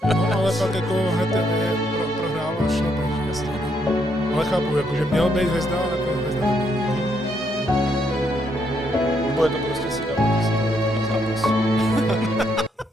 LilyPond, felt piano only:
\new Staff \with { instrumentName = "Felt piano" } { \time 6/8 \key a \major \tempo 4. = 47 <a,, fis''>4. <a a' cis'' e''>4. | <d, d''>4. <a fis' cis''>4. | <bis,, dis''>4. <gis fis' dis'' gis''>4. | <cis, fis''>4. <b e' cis'' e''>4. |
<a,, gis''>4. <a e' cis'' cis'''>4. | }